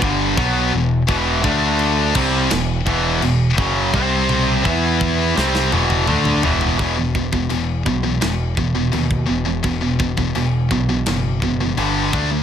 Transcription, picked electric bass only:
0.02 0.35 G1 loud
0.38 0.71 B1 medium
0.73 1.06 E1 medium
1.09 1.42 E1 loud
1.44 2.11 D2 medium
2.15 2.48 C2 loud
2.51 2.84 E1 medium
2.87 3.20 E1 loud
3.22 3.56 E1 medium
3.59 3.91 F#1 medium
3.94 4.61 C2 medium
4.66 5.33 E2 medium
5.37 5.70 C2 medium
5.72 6.05 E1 medium
6.08 6.41 D2 loud
6.44 6.77 E1 medium
6.79 7.47 E1 medium
7.51 7.83 E1 medium
7.86 8.19 B1 medium
8.23 8.89 E1 medium
8.94 9.26 D#2 medium
9.29 9.61 E1 medium
9.64 10.31 E1 medium
10.35 10.68 E1 medium
10.71 11.03 B1 medium
11.07 11.74 F#1 medium
11.78 12.10 G1 medium
12.14 12.43 D2 medium

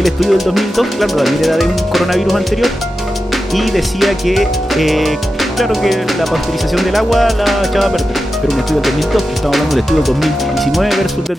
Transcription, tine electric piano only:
0.00 0.22 G#3 loud
0.00 0.22 C#4 medium
0.00 0.23 F4 loud
0.00 0.24 B4 loud
0.22 0.72 G#3 medium
0.22 0.72 C#4 medium
0.22 0.73 F4 medium
0.22 0.73 B4 loud
0.74 1.06 G#3 loud
0.74 1.07 C#4 medium
0.74 1.07 F4 medium
0.74 1.08 B4 loud
1.08 1.58 G#3 medium
1.08 1.58 C#4 medium
1.08 1.59 F4 medium
1.08 1.59 C#5 loud
1.59 2.10 G#3 medium
1.59 2.10 F4 medium
1.59 2.11 F#4 medium
1.59 2.11 A#4 loud
2.11 2.79 G#3 loud
2.11 2.79 F4 medium
2.11 2.79 F#4 medium
2.11 2.80 A#4 loud
2.97 3.48 G#3 loud
2.97 3.48 F4 medium
2.97 3.48 F#4 medium
2.97 3.49 A#4 loud
3.49 4.17 G#3 loud
3.49 4.17 F4 medium
3.49 4.17 F#4 medium
3.49 4.18 A#4 loud
4.35 4.86 G#3 medium
4.35 4.86 D4 medium
4.35 4.86 F#4 medium
4.35 4.87 B4 loud
4.87 5.55 G#3 loud
4.87 5.55 D4 medium
4.87 5.55 F#4 medium
4.87 5.56 B4 loud
5.73 6.24 G#3 medium
5.73 6.24 D4 medium
5.73 6.24 F#4 medium
5.73 6.25 B4 loud
6.26 6.58 G#3 loud
6.26 6.59 D4 medium
6.26 6.59 F#4 medium
6.26 6.59 B4 loud
6.60 7.10 G#3 medium
6.60 7.10 D4 medium
6.60 7.11 F#4 medium
6.60 7.11 C#5 loud
7.11 7.61 G#3 medium
7.11 7.62 B3 medium
7.11 7.62 F#4 medium
7.11 7.63 A#4 loud
7.63 8.30 G#3 loud
7.63 8.31 B3 medium
7.63 8.31 F#4 medium
7.63 8.32 A#4 loud
8.49 8.99 G#3 loud
8.49 9.00 B3 medium
8.49 9.00 F#4 medium
8.49 9.01 A#4 loud
9.01 9.68 G#3 loud
9.01 9.69 B3 medium
9.01 9.69 F#4 medium
9.01 9.70 A#4 loud
9.87 10.37 G#3 loud
9.87 10.38 C#4 medium
9.87 10.38 F4 medium
9.87 10.39 B4 loud
10.38 11.06 G#3 loud
10.38 11.07 C#4 medium
10.38 11.07 F4 medium
10.38 11.07 B4 loud

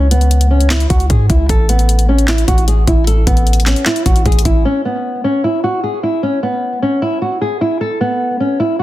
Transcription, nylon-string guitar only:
0.11 0.48 B3 medium
0.51 0.67 C#4 medium
0.70 0.87 E4 medium
0.90 1.07 F#4 medium
1.10 1.27 G#4 medium
1.30 1.46 E4 medium
1.49 1.66 A4 medium
1.69 2.06 B3 medium
2.09 2.25 C#4 medium
2.28 2.45 E4 medium
2.48 2.65 F#4 medium
2.68 2.84 G#4 medium
2.88 3.04 E4 medium
3.07 3.24 A4 medium
3.27 3.64 B3 medium
3.67 3.83 C#4 medium
3.86 4.03 E4 medium
4.06 4.23 F#4 medium
4.26 4.43 G#4 medium
4.45 4.62 E4 medium
4.65 4.82 C#4 medium
4.85 5.22 B3 medium
5.24 5.41 C#4 medium
5.44 5.61 E4 medium
5.64 5.81 F#4 medium
5.84 6.00 G#4 medium
6.03 6.20 E4 medium
6.23 6.40 C#4 medium
6.43 6.80 B3 medium
6.82 6.99 C#4 medium
7.02 7.19 E4 medium
7.22 7.38 F#4 medium
7.41 7.58 G#4 medium
7.61 7.78 E4 medium
7.81 7.98 A4 medium
8.01 8.38 B3 medium
8.40 8.57 C#4 medium
8.60 8.77 E4 medium
8.79 8.83 F#4 medium

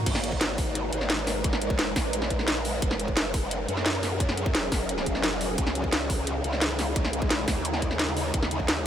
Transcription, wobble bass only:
0.06 0.39 G#1 loud
0.41 0.91 G#1 loud
0.93 1.77 G#1 loud
1.79 1.95 F#1 loud
1.96 2.81 A#1 loud
2.82 3.15 F#1 loud
3.17 3.67 F#1 loud
3.68 4.53 F#2 loud
4.55 4.70 E1 loud
4.72 5.05 F#1 loud
5.06 5.57 F#1 loud
5.58 5.91 C#2 loud
5.93 6.43 C#2 loud
6.44 7.29 C#2 loud
7.30 7.46 B1 loud
7.48 8.33 D#2 medium
8.34 8.67 D#2 loud
8.68 8.87 D#2 loud

